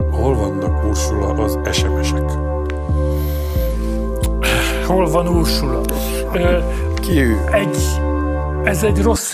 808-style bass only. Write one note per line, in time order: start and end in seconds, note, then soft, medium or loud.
0.00 0.43 D2 loud
0.67 1.74 D2 loud
1.78 2.85 D2 loud
2.89 3.53 D2 loud
3.56 4.20 A1 loud
4.22 5.30 A1 loud
5.34 6.41 A1 loud
6.44 6.80 A1 loud
6.78 6.96 E2 loud
6.95 7.11 A1 loud
7.11 7.54 D2 loud
7.78 8.85 D2 loud
8.89 9.16 D2 loud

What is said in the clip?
hol vannak Ursula az SMS-ek? Hol van Ursula? Ki ő? Egy, ez egy rossz